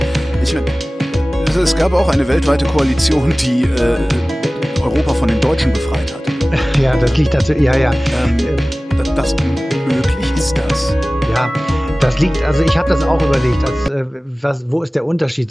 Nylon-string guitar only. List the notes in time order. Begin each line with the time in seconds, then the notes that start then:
0.01 C#5
0.34 E4
0.48 G#4
0.67 C#5
1.00 C#4
1.33 C#5
1.66 E4
1.80 G#4
1.99 C#5
2.32 C#4
2.65 C#5
2.98 E4
3.11 G#4
3.31 C#5
3.63 C#4
3.96 C#5
4.29 E4
4.43 G#4
4.62 C#5
4.95 C#4
5.28 C#5
5.61 E4
5.75 G#4
5.94 C#5
6.27 C#4
6.60 C#5
6.93 E4
7.07 G#4
7.26 C#5
7.59 C#4
7.92 C#5
8.25 E4
8.38 G#4
8.58 C#5
8.90 C#4
9.23 C#5
9.56 E4
9.70 G#4
9.89 C#5
10.22 C#4
10.55 C#5
10.89 D#4
11.03 G#4
11.22 C#5
11.55 C#4
11.88 C#5
12.20 D#4
12.34 G#4
12.54 C#5
12.87 C#4
13.20 C#5
13.53 D#4
13.67 G#4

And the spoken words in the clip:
ich meine, es, gab auch eine weltweite Koalition, die äh, Europa von den Deutschen befreit hat. Ja, das liegt dazu, ja, ja. Ähm, ähm das möglich ist das. Ja, das liegt, also ich habe das auch überlegt, als äh, was, wo ist der Unterschied